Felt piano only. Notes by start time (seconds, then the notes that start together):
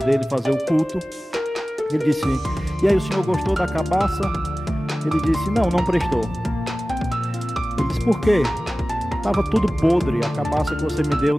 0.00 E5
0.45 D5
0.68 C5
1.34 A#4
1.78 A4
2.00 A#4
2.23 D6
2.45 C6
3.34 A5
3.56 F6
4.01 E6
4.23 D6
5.11 D6
5.34 C6
5.78 A#5
6.01 A5
6.90 G5
7.11 E6
7.56 D6
7.79 C6
8.45 A#5
8.89 A5
9.11 A#5
9.34 D6
9.56 C6
10.45 A5
10.67 F6
11.12 E6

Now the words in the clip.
dele fazer o culto. Ele disse: E aí, o senhor gostou da cabaça? Ele disse: Não, não prestou. Ele disse: Por quê? Estava tudo podre, a cabaça que você me deu